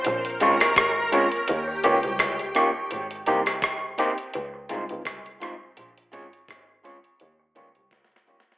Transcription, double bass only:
X:1
M:4/4
L:1/16
Q:"Swing 16ths" 1/4=84
K:Bbdor
V:1 name="Double bass" clef=bass
B,,,2 A,,,2 A,,,3 z E,, z D,, C,, D,,3 z | A,,,2 C,,4 z2 D,, z C,, D,, C,,4 | B,,,2 A,,,2 A,,,3 z E,, z D,, C,, D,,3 z |]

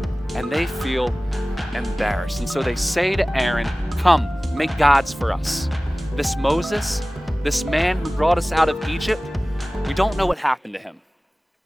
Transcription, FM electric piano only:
X:1
M:4/4
L:1/16
Q:"Swing 16ths" 1/4=116
K:Gmix
V:1 name="FM electric piano"
[G,_B,FA]2 [G,B,FA]3 [G,B,FA] z2 [G,B,FA]2 [G,B,FA] z2 [G,B,FA] z [E,G,D^F]- | [E,G,D^F]2 [E,G,DF]3 [E,G,DF] z2 [E,G,DF]2 [E,G,DF] z2 [E,G,DF] z [D,=F,CE]- | [D,F,CE]2 [D,F,CE]3 [D,F,CE] z2 [D,F,CE]2 [D,F,CE] z2 [D,F,CE] z [A,CGB]- | [A,CGB]2 [A,CGB]3 [A,CGB] z2 [A,CGB]2 [A,CGB] z2 [G,^A,F=A] z [G,_B,FA]- |
[G,_B,FA]2 [G,B,F_B]3 [G,B,FA] z2 [G,B,FA]2 z [G,B,FA]2 [G,B,FB] [E,G,D^F]2 |]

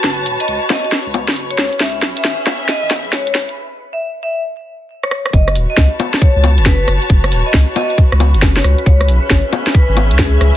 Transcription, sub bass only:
X:1
M:4/4
L:1/16
Q:"Swing 16ths" 1/4=136
K:F#dor
V:1 name="Sub bass" clef=bass
F,,,2 D,,, z C,, z4 C,,2 F,,,3 C,, z | C,,2 B,,, z G,,, z4 G,,,2 C,,3 C,, z | z16 | F,,,2 D,,, z C,, z4 C,,2 F,,,3 F,,, z |
F,,,2 D,,, z C,, z4 C,,2 F,,,3 C,, z | C,,2 B,,, z G,,, z4 G,,,2 C,,3 C,, z |]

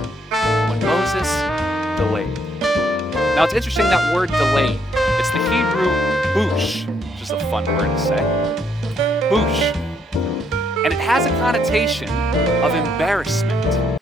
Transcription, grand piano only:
X:1
M:3/4
L:1/8
Q:"Swing" 1/4=154
K:Cdor
V:1 name="Grand piano"
z2 [B,EAdf]2 [G,CFBd] z | z4 [F,B,EAc]2- | [F,B,EAc] z [G,CFBd]2 [B,EAdf] z | z [A,DGce] z3 [G,CFBd] |
z3 [F,B,EAc]3 | [A,DE^Fc] z2 [A,DEFd] z2 | [K:Gdor] z3 [E,A,DGc]3 | [E,A,DGc] z4 z |
[E,A,DGc] z3 [D,G,CFB] z | z3 [E,A,DGc]3 | z3 [F,B,EAd]3 | z4 [F,B,EAd]2 |]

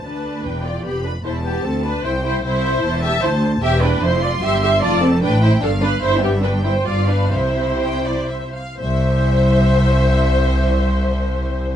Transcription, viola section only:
X:1
M:3/4
L:1/8
Q:1/4=149
K:C
V:1 name="Viola section"
B3 d G B | c G A B c c | c3 e c z | e B c d e e |
d A B c A B | c G B c d B | c4- c z | c6- |
c6 |]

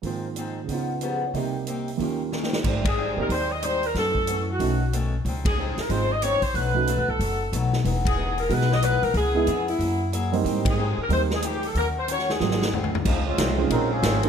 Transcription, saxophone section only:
X:1
M:4/4
L:1/8
Q:"Swing" 1/4=184
K:Dblyd
V:1 name="Saxophone section"
z8 | z8 | z A2 B c e c B | =A3 _G3 z2 |
z A2 B c e d c | =B3 =A3 z2 | z ^G2 B =B ^d B _B | A3 _F3 z2 |
z A2 B c A G =A | B c d A3 z2 | [K:Db] z8 |]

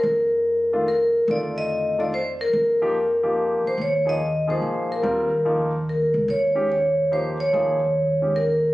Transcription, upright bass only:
X:1
M:3/4
L:1/8
Q:"Swing" 1/4=144
K:Eblyd
V:1 name="Upright bass" clef=bass
F,,6 | F,,6 | F,,4- F,, z | E,,4 B,,2 |
E,,4- E,, _D,, | E,,6 | E,,6 |]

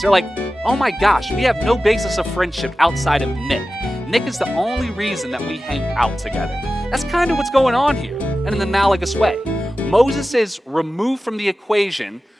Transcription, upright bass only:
X:1
M:3/4
L:1/8
Q:"Swing" 1/4=191
K:Amix
V:1 name="Upright bass" clef=bass
D,,6 | A,,,2 =C,,2 B,,,2 | A,,,6 | C,,4 F,,2 |
B,,,6 | E,,6 | A,,,2 G,,,2 F,,,2 | E,,,6 |
A,,,2 B,,,2 C,,2 | D,,6 | A,,,6 |]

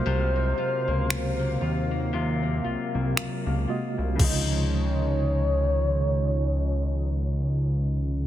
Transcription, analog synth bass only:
X:1
M:4/4
L:1/16
Q:"Swing 16ths" 1/4=58
K:Db
V:1 name="Analog synth bass" clef=bass
C,,2 z D,,3 E,,4 C,, C,, D,, D,, z C,, | D,,16 |]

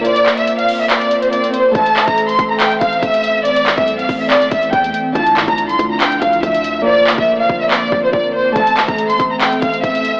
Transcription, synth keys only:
X:1
M:4/4
L:1/8
Q:1/4=141
K:Aphr
V:1 name="Synth keys"
[B,Fcd]6 [B,Fcd]2 | [A,Ace]8- | [A,Ace]8 | [D,DEF]8 |
[B,Fcd]6 [B,Fcd]2 | [A,Ace]8 |]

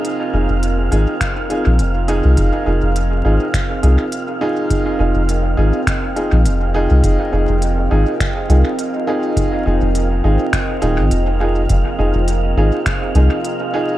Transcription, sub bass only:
X:1
M:4/4
L:1/16
Q:"Swing 16ths" 1/4=103
K:Fm
V:1 name="Sub bass" clef=bass
z2 F,,, F,,,3 A,,, z4 B,,, F,,,3 C,, | F,,, z F,,, F,,,3 A,,, z3 C,, z4 z | z2 F,,, F,,,3 A,,, z4 B,,, F,,,3 C,, | F,,, z F,,, F,,,3 A,,, z3 C,, z4 z |
z2 F,,, F,,,3 A,,, z3 E,,, A,,, F,,,4 | F,,, z F,,, F,,,3 A,,, z3 C,, z4 z |]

